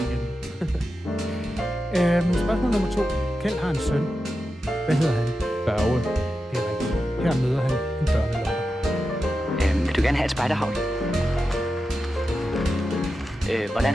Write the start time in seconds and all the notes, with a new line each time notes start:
Already playing: G4 A#4 D5
0.05 C2
0.42 F#2, hi-hat pedal, ride
0.68 kick, ride
0.80 F2, kick, ride
1.05 D#3 G3 A3 D4
1.18 cross-stick, hi-hat pedal, ride
1.44 A1, ride
1.56 A#1 C5 D5 F5, kick, ride
1.95 F4 G4 D5, hi-hat pedal, ride
2.21 G#1, ride
2.29 G1 A#4, kick, ride
2.34 F3 G#3 B3 D4 F4 B4
2.72 G#4, cross-stick, hi-hat pedal, ride
2.97 D#4 G4 C5, ride
3.09 C2, kick, ride
3.48 A#4, hi-hat pedal, ride
3.74 C4 D#4 A4, ride
3.86 F2 D#3 G3 A3 C4, kick
4.25 cross-stick, hi-hat pedal, ride
4.63 A#1 D5, kick, ride
4.67 A4 F5
4.89 snare
5.01 F4 A4 D5, hi-hat pedal, ride
5.27 ride
5.39 F2 F4 A4 C5, kick, ride
5.77 D#2 D3 F3 A3 C4 D5, cross-stick, hi-hat pedal, ride
6.03 G#4 C5 D#5, ride
6.16 F2, kick, ride
6.54 D#4 G#4 C5, hi-hat pedal, ride
6.79 A1 D3 F3 G#3 C4, snare, ride
6.92 A#1 D4 F4 A#4, kick
7.17 D3 F3 G#3 C4
7.31 cross-stick, hi-hat pedal, ride
7.55 C5, muted upright bass stroke
7.68 D#2 G4 A#4 D5, kick, ride
8.06 D2 D#5, kick, hi-hat pedal, ride
8.18 A#1
8.32 G1 F5, ride
8.45 G2 A#4 G5, kick, ride
8.49 D5
8.83 F2 D3 F3 G3 A#3 D#5, kick, hi-hat pedal, ride
9.07 D5, muted upright bass stroke
9.21 D#2 D#4 G4 C5, kick, ride
9.48 D#3 G3 B3 C4
9.59 D2, kick, hi-hat pedal, ride
9.85 ride
9.97 C2, kick, ride
10.36 G#1, kick, hi-hat pedal, ride
10.61 C5, ride
10.75 G1 F4 A#4 D5, kick, ride
11.00 F3 G3 A#3 D4
11.13 F1 D#5, kick, hi-hat pedal, ride
11.37 F5, ride
11.51 F2 F4 A#4 D5, kick, ride
11.89 D2, kick, hi-hat pedal, ride
12.16 C5
12.27 A#1 C#4 F4 A#4, kick, ride
12.40 G#1
12.53 F1 F3 G#3 C#4 C5
12.65 F2, kick, hi-hat pedal, ride
12.90 F3 G3 A#3 C#4, ride
13.03 D#2, kick, ride
13.17 C#2
13.29 A#1
13.41 G2, kick, hi-hat pedal, ride
13.67 C5, ride
13.79 G#2 G4 D5, kick, snare, ride